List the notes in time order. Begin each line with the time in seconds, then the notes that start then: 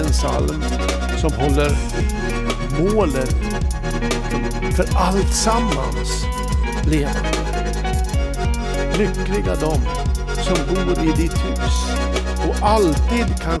Already playing: B1 B3 F#4 A#4 C#5 D#5 G#5
0.04 closed hi-hat
0.08 kick, closed hi-hat
0.19 B3 F#4 A#4 B4 C#5 D#5 F5
0.28 closed hi-hat
0.39 kick
0.48 closed hi-hat
0.68 B3 F#4 A#4 C#5 D#5 F5, closed hi-hat
0.79 C#4 C#5
0.89 snare, closed hi-hat
1.09 F4 F5, closed hi-hat
1.20 kick
1.29 closed hi-hat
1.40 F#4 F#5
1.49 kick, open hi-hat
1.54 closed hi-hat
1.60 closed hi-hat
1.64 closed hi-hat
1.69 D#1 D#3 A#3 F4 F#4 A#4 C#5 G#5, kick, closed hi-hat, crash
1.89 closed hi-hat
2.00 G#3 G#4, kick
2.09 closed hi-hat
2.30 D#3 A#3 F4 F#4 A#4 C#5 C#6, closed hi-hat
2.50 snare, closed hi-hat
2.70 closed hi-hat
2.90 closed hi-hat
3.01 A#3 A#4, kick
3.10 open hi-hat
3.16 closed hi-hat
3.21 closed hi-hat
3.26 closed hi-hat
3.30 kick, closed hi-hat
3.41 D#3 G#3 A#3 F4 F#4 G#4 C#5 G#5
3.50 closed hi-hat
3.61 kick
3.71 closed hi-hat
3.91 D#3 A#3 F4 F#4 C#5 G#5, closed hi-hat
4.02 A#3 A#4
4.11 snare, closed hi-hat
4.31 A#3 A#4, closed hi-hat
4.51 closed hi-hat
4.62 F#3 F#4
4.71 kick, open hi-hat
4.77 closed hi-hat
4.82 closed hi-hat
4.87 closed hi-hat
4.91 G#1 G#3 B3 F#4 A#4 B4 G#5, kick, closed hi-hat
5.11 closed hi-hat
5.22 A#3 A#4, kick
5.32 closed hi-hat
5.52 G#3 B3 F#4 A#4 B4 B5, closed hi-hat
5.72 snare, closed hi-hat
5.92 closed hi-hat
6.12 closed hi-hat
6.23 B3 B4, kick
6.32 open hi-hat
6.38 closed hi-hat
6.43 closed hi-hat
6.48 closed hi-hat
6.52 kick, closed hi-hat
6.63 G#3 A#3 F#4 A#4 B4 G#5
6.73 closed hi-hat
6.84 kick
6.93 closed hi-hat
7.13 G#3 F#4 A#4 B4 G#5, closed hi-hat
7.24 D#4 D#5
7.33 snare, closed hi-hat
7.53 F4 F5, closed hi-hat
7.73 closed hi-hat
7.84 F#4 F#5
7.93 kick, open hi-hat
7.99 closed hi-hat
8.04 closed hi-hat
8.09 closed hi-hat
8.13 F#1 F#3 C#4 F#4 G#4 A#4 C#5 F5, kick, closed hi-hat
8.34 closed hi-hat
8.45 A#3 A#4, kick
8.54 closed hi-hat
8.74 F#3 C#4 F#4 G#4 A#4 C#5 G#5, closed hi-hat
8.94 snare, closed hi-hat
9.14 closed hi-hat
9.34 closed hi-hat
9.45 C#4 C#5, kick
9.54 open hi-hat
9.60 closed hi-hat
9.66 closed hi-hat
9.70 closed hi-hat
9.75 kick, closed hi-hat
9.85 F#3 B3 F#4 G#4 A#4 B4 F5
9.95 closed hi-hat
10.06 kick
10.15 closed hi-hat
10.35 F#3 F#4 G#4 A#4 F5, closed hi-hat
10.46 C#4 C#5
10.55 snare, closed hi-hat
10.75 C#4 C#5, closed hi-hat
10.95 closed hi-hat
11.06 A#3 A#4
11.15 kick, open hi-hat
11.21 closed hi-hat
11.26 closed hi-hat
11.31 closed hi-hat
11.36 B1 B3 C#4 F#4 A#4 C#5 D#5 F5, kick, closed hi-hat
11.56 closed hi-hat
11.67 B3 B4, kick
11.76 closed hi-hat
11.96 B3 C#4 F#4 A#4 C#5 D#5 G#5, closed hi-hat
12.16 snare, closed hi-hat
12.36 closed hi-hat
12.57 closed hi-hat
12.67 C#4 C#5, kick
12.77 open hi-hat
12.82 closed hi-hat
12.88 closed hi-hat
12.92 closed hi-hat
12.97 kick, closed hi-hat
13.08 B3 F#4 A#4 B4 C#5 D#5 F5
13.17 closed hi-hat
13.28 kick
13.37 closed hi-hat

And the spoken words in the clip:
en psalm som håller målet liksom, för allt sammans levande. Lyckliga de som bor i ditt hus och alltid kan